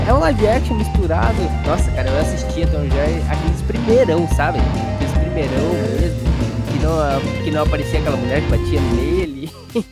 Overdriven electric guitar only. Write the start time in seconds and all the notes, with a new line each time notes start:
Already playing: C3 E3 A#3 D4
0.11 muted overdriven electric guitar stroke
0.39 G3 B3 F4 A4
0.53 muted overdriven electric guitar stroke
0.80 muted overdriven electric guitar stroke
0.95 muted overdriven electric guitar stroke
1.23 G3 B3 F4 A4
1.36 muted overdriven electric guitar stroke
1.64 G3 B3 F4 A4
1.79 muted overdriven electric guitar stroke
2.07 F3 A3 D#4 G4
2.22 muted overdriven electric guitar stroke
2.50 muted overdriven electric guitar stroke
2.63 muted overdriven electric guitar stroke
2.92 F3 A3 D#4 G4
3.06 muted overdriven electric guitar stroke
3.33 F3 A3 D#4 G4
3.48 muted overdriven electric guitar stroke
3.75 C3 E3 A#3 D4
3.90 muted overdriven electric guitar stroke
4.18 muted overdriven electric guitar stroke
4.31 muted overdriven electric guitar stroke
4.59 C3 E3 A#3 D4
4.72 muted overdriven electric guitar stroke
5.01 C3 E3 A#3 D4
5.15 muted overdriven electric guitar stroke
5.42 C3 E3 A#3 D4
5.56 muted overdriven electric guitar stroke
5.84 muted overdriven electric guitar stroke
5.98 muted overdriven electric guitar stroke
6.26 C3 E3 A#3 D4
6.40 muted overdriven electric guitar stroke
6.67 C3 E3 A#3 D4
6.82 muted overdriven electric guitar stroke
7.10 C3 E3 A#3 D4
7.24 muted overdriven electric guitar stroke
7.52 muted overdriven electric guitar stroke
7.66 muted overdriven electric guitar stroke
7.94 C3 E3 A#3 D4
8.08 muted overdriven electric guitar stroke
8.36 C3 E3 A#3 D4
8.50 muted overdriven electric guitar stroke
8.77 F3 A3 D#4 G4
8.92 muted overdriven electric guitar stroke
9.19 muted overdriven electric guitar stroke